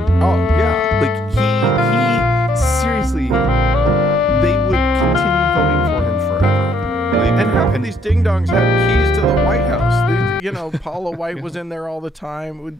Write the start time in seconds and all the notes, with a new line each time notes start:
Already playing: A3
0.07 F2
0.49 D#2
0.78 muted upright bass stroke
0.91 G2
1.33 A2 C4
1.62 D3 G3 C4 F4 A#4
1.75 A#2 F4
2.18 A#1
2.48 D4
2.59 D2 C4
3.01 C2
3.30 D3 G3 A#3 C4 F4 A#4
3.44 A#1 C4
3.74 D4
3.85 G1 D3 G3 C4 F4 A#4
4.28 G#1
4.71 C2 C4
5.00 C3 F3 A#3 D#4 G#4
5.13 D2 F4
5.55 D#2 D3 G3 C4 F4 A#4
5.88 D#4
5.97 F2 D4
6.40 G2 D3 G3 C4 F4 A#4
6.73 A#3
6.83 F2
7.12 F3 A#3 D#4 G#4 D5
7.25 A#2
7.39 G#2
7.53 F2 D3 G3 C4 F4 A#4
7.67 G#2
7.95 muted upright bass stroke
8.09 F2
8.48 A#1 F3 F4
8.52 G#3 A#3 D#4 G4 D5
8.94 D2
9.22 D3 G3 C4 F4 C5
9.36 C2 D4
9.79 A#1 F4
10.07 G4
10.20 G1